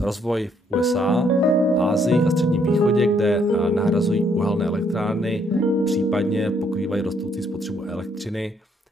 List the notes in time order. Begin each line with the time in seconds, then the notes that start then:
0.73 B3 B4
1.08 F#3 A#3 B3
1.30 C#4 C#5
1.43 D#4 D#5
2.11 D#3 F3 B3 A#4 B4
2.68 G#3 G#4
2.81 G#3 G#4
3.50 A#3 A#4
3.84 F3 G#3 A#3
5.51 G3 B3
5.56 C#4 D#4
5.62 A#4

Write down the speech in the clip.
rozvoj v USA, Ázii a Středním východě, kde nahrazují uhelné elektrárny, případně pokrývají rostoucí spotřebu elektřiny